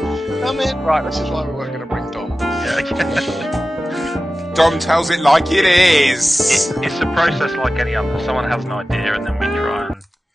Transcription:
Already playing: F3 C4 D4 E4 G4 A4
0.02 D2
0.16 C4 E4 A4
0.28 G2 F3 C4 D4 E4 B4
0.41 F3 C4 E4 A4
0.52 muted slap bass stroke
0.64 C2 F3 A#3 D4 A4
1.03 G3 A#3 D4 F4 A4
1.15 C2 F3 A#3 D4 A4
1.42 A#3 D4 A4
1.52 C3
1.67 F3 A#3 D4 A4
1.89 A#1 G3 A#3 D4 F4 A4
2.16 F3 A#3 D4 A4, muted slap bass stroke
2.29 C2
2.39 D#2 F3 A#3 C4 C#4 F4 G#4
2.65 C#4
2.79 muted slap bass stroke
2.90 D#2 F3 C4 C#4 G#4
3.01 F3 A#3 C4 C#4 G#4
3.15 C4 C#4 G#4
3.27 G2 F3 A#3 C4 C#4 G#4
3.40 F3 C4 C#4 D#4 G#4
3.53 A#1
3.64 C4 C#4 G#4
3.76 D#3 F3 A#3 C4 C#4 A#4
3.90 F3 C4 C#4 F4 G#4
4.03 muted slap bass stroke
4.15 F2 D#3 A#3 D4 G4
4.51 D#3 A#3 C4 D4 G4
4.64 F2 D#3 A#3 D4 G4
4.90 A#3 D4 G4
5.02 F3
5.15 D#3 A#3 D4 G4
5.39 D#2 D#3 A#3 C4 D4 G4
5.65 D#3 A#3 D4 G4, muted slap bass stroke
5.77 F#2
5.89 G2 F3 A3 C4 D4 E4 A4
6.27 muted slap bass stroke
6.39 G2 F3 C4 E4 A4
6.50 F3 A3 C4 D4 E4
6.65 C4 E4 A4
6.75 C3 F3 A3 C4 D4 G4
6.89 F3 C4 E4 F4 A4
7.02 D2
7.14 C4 E4 A4
7.26 F3 G3 A3 C4 D4 G4
7.39 F3 C4 E4 G4 A4
7.51 muted slap bass stroke
7.64 C2 F3 A#3 D4 A4
8.02 G3 A3 A#3 D4 F4
8.14 C2 F3 A#3 D4 A4
8.40 A#3 D4 A4
8.52 C3
8.64 F3 A#3 D4 A4
8.89 A#1 G3 A3 A#3 D4 F4 A4 D5
9.16 F3 A#3 D4 A4, muted slap bass stroke
9.28 C2
9.40 D#2 F3 G#3 A#3 C4 C#4 F4 G#4
9.78 muted slap bass stroke
9.83 G4
9.89 D#2

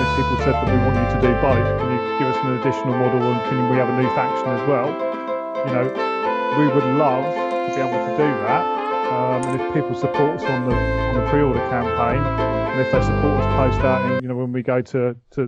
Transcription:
Already playing: D2 A3 F4 A4 B4 D5 F5
0.00 E5
0.38 F4 A4 D5 F5
0.53 F4 A4 F5
0.66 G1 C4 G4 C5 D5
0.82 C4 C5 D5
0.94 C4 G4 C5 D5 F5
1.22 C4 G4 A4 C5 D5
1.50 G1 C4 G4 C5 D5
1.65 C4 C5 D5
1.77 A3 C4 E4 A4 C5
2.06 C4 E4 A4 C5
2.20 C4 E4 A4
2.34 C4 E4 A4 C5
2.61 C4 E4 A4 C5
2.77 C4 E4 A4
2.90 C4 E4 G4 A4 C5
3.04 C4 E4 A4
3.20 A4
3.32 C4 E4 A4
3.45 A3 C4 E4 A4 C5
3.73 C4 E4 G4 A4 C5
4.01 G3 C4 E4 G4 A4 C5
4.28 C4 E4 G4 C5
4.44 C4 E4 G4 C5
4.57 C4 E4 G4 C5
4.84 C4 E4 G4 C5
4.99 C4 E4 C5
5.12 C4 E4 G4 C5
5.27 C4 E4 C5
5.55 C4 E4 C5
5.67 G3 C4 E4 G4 C5 D5
5.82 C4 E4 C5
5.95 C4 E4 G4 A4 C5
6.22 A3 C4 F4 A4 B4 C5
6.51 C4 F4 A4 C5
6.67 C4 F4 A4 C5
6.79 C4 F4 A4 C5
7.07 C4 F4 A4 C5
7.22 C4 F4 C5
7.36 C4 F4 A4 C5
7.51 C4 F4 C5
7.79 C4 F4 C5
7.91 A3 C4 F4 A4 C5
8.06 C4 F4 C5
8.19 C4 F4 G4 A4 C5
8.47 C4 D4 F4 A4 C5 D5
8.75 D4 F4 A4 C5
8.91 D4 F4 C5
9.03 D4 F4 A4 C5
9.31 D4 F4 A4 C5
9.46 D4 F4 C5
9.59 D4 F4 A4 C5
9.74 D4 C5
10.02 D4 F4 C5
10.14 C4 D4 F4 A4 C5 D5
10.42 D4 F4 A4 C5
10.70 A1 A3 C4 E4 A4 B4 C5
10.79 C5
10.97 C4 E4 A4 C5
11.13 C4 E4 A4 C5
11.26 C4 E4 A4 C5
11.53 E2 C4 E4 G4 A4 C5
11.69 C4 E4 C5
11.81 C4 E4 A4 C5
11.96 C4 E4 C5
12.09 A1 E4
12.25 C4 E4 C5
12.38 A3 C4 E4 G4 A4 C5
12.53 C4 E4 C5
12.65 C4 E4 A4 C5
12.93 G1 G3 C4 E4 G4 C5
13.22 C4 E4 G4 C5
13.37 C4 E4 A4 C5
13.50 C4 E4 G4 C5
13.77 G2 C4 E4 G4 B4 C5
13.93 C4 E4 C5
14.05 C4 E4 G4 C5

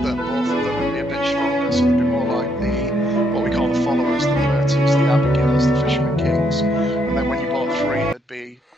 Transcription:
Already playing: B1 B2 E3 G#3 B3 G#4 E5
0.18 E3 A4 B4
0.48 E3 B3 D4 E4 G#4 B4
0.61 A2
0.66 A3
0.70 C#4
0.75 A1 E3 C#5
0.79 C#4 E4
1.09 C#4
1.38 E4 A4
1.69 E1 B3
1.99 A3
2.28 E4 A4
2.40 B2
2.45 D4
2.49 E4
2.54 B4
2.58 B1 G#3 D5
3.17 E4 D5
3.34 A3
3.47 B1 B3
4.06 D4 E4 D5
4.18 C#3
4.22 C#4
4.27 E4
4.32 C#2 C#4 A4 C#5
4.36 E3 A4
4.65 C#4
4.95 E4 A4 C#5
5.08 D3
5.12 A3
5.17 F#4
5.21 D2 F#3 B4 D5
5.26 B3
5.84 A3 A4 B4 F#5
5.98 E3
6.03 G#3
6.07 E4
6.12 B4
6.16 E2 E3 G#3 B4 E5
6.75 E4 B4 E5
7.07 B1 B3 B4
7.37 D5
7.67 D4 E4 C#5 E5
7.80 A2
7.84 A3
7.89 E4
7.93 C#5
7.97 A1 C#4 A4

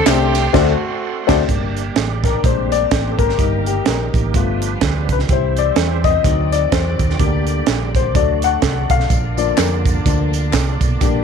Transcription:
Already playing: D3 A4 D5 G5 C6
0.06 C2 A3 C4 D4 G4 C5, snare, clap, ride bell, tambourine
0.34 snare, ride bell, tambourine
0.53 D2 D3 A3 C4 D4 F#4 C5 D5 F#5, kick, snare, crash
1.27 D2 A3 C4 D4 F#4 D5, kick, snare, crash
1.48 G1 G3 A#3 D4 G4 D5, kick, closed hi-hat
1.77 closed hi-hat
1.96 A1, snare, closed hi-hat
2.24 A#4, kick, snare, closed hi-hat
2.43 A#1 G3 G#3 A#3 C4 D4 G4 C5, kick, closed hi-hat
2.72 D5, closed hi-hat
2.91 A1, kick, snare, closed hi-hat
3.11 A4
3.18 G#1 A#4, kick, closed hi-hat
3.29 snare
3.38 G1 D#3 G3 A#3 D#4 A#4, kick, closed hi-hat
3.66 G4, closed hi-hat
3.86 A#1 A#4, snare, closed hi-hat
4.14 A1, kick, closed hi-hat
4.34 G1 F3 A3 B3 D4 F4 B4, kick, closed hi-hat
4.62 closed hi-hat
4.81 D2, kick, snare, closed hi-hat
5.09 C#2 B4, kick, closed hi-hat
5.19 snare
5.29 C2 E3 G3 C4 E4 G4 C5, kick, closed hi-hat
5.57 D5, closed hi-hat
5.76 E2, snare, closed hi-hat
6.04 D#5, kick, closed hi-hat
6.24 D2 D#3 F#3 C4 D#4 F#4 D5, kick, closed hi-hat
6.52 D5, closed hi-hat
6.72 E2 C5, kick, snare, closed hi-hat
6.99 D#2, kick, closed hi-hat
7.10 snare
7.19 D2 D3 G3 A#3 D4 G4 D5, kick, closed hi-hat
7.47 closed hi-hat
7.67 A#1, snare, closed hi-hat
7.95 C5, kick, closed hi-hat
8.14 D2 D3 F#3 A3 D4 F#4 D5, kick, closed hi-hat
8.42 F#5, closed hi-hat
8.62 C2, kick, snare, closed hi-hat
8.90 B1 F5, kick, closed hi-hat
9.00 snare
9.10 A#1 F3 A#3 F4, kick, closed hi-hat, tambourine
9.37 F3 A#3 D4 D5, closed hi-hat, tambourine
9.57 F2 A#4, snare, clap, closed hi-hat, tambourine
9.85 kick, closed hi-hat, tambourine
10.06 D2 F3 A#3 D4, kick, closed hi-hat, tambourine
10.33 closed hi-hat, tambourine
10.53 C2, kick, snare, clap, closed hi-hat, tambourine
10.81 B1, kick, closed hi-hat, tambourine
11.00 A#1 G3 A#3 D4 G4, kick, closed hi-hat, tambourine

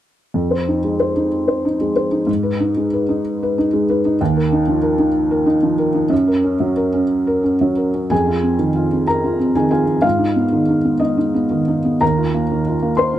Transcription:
0.34 F2
0.51 C5
0.68 D#4
0.84 G#3
1.00 C5
1.16 D#4
1.48 C5
1.65 D#4
1.80 G#3
1.96 C5
2.11 D#4
2.27 G#2
2.43 B4
2.60 D#4
2.77 G#3
2.93 B4
3.09 D#4
3.43 B4
3.58 D#4
3.73 G#3
3.90 B4
4.05 D#4
4.21 D#2
4.37 A#4
4.52 D#4
4.68 F3
4.82 A#4
4.99 D#4
5.31 A#4
5.46 D#4
5.63 F3
5.79 A#4
5.94 D#4
6.10 F#2
6.28 A#4
6.44 C#4
6.60 F#3
6.76 A#4
6.94 C#4
7.27 A#4
7.43 C#4
7.61 F#3
7.77 A#4
7.94 C#4
8.10 F2 G#4 G#5
8.27 F4
8.43 C4
8.59 D#3
8.75 F4
8.92 C4
9.07 A#4 A#5
9.24 F4
9.39 C4
9.55 D#3 G#4 G#5
9.71 F4 G#4 G#5
9.87 C4
10.02 G#2 F4 F5
10.19 D#4
10.36 B3
10.52 D#3
10.69 D#4
10.85 B3
11.00 D#4 D#5
11.17 D#4
11.34 B3
11.51 D#3
11.68 D#4
11.85 B3
12.01 D#2 A#4 A#5
12.17 F4
12.34 A#3
12.51 D#3
12.67 F4
12.82 A#3
12.97 C5 C6
13.14 F4

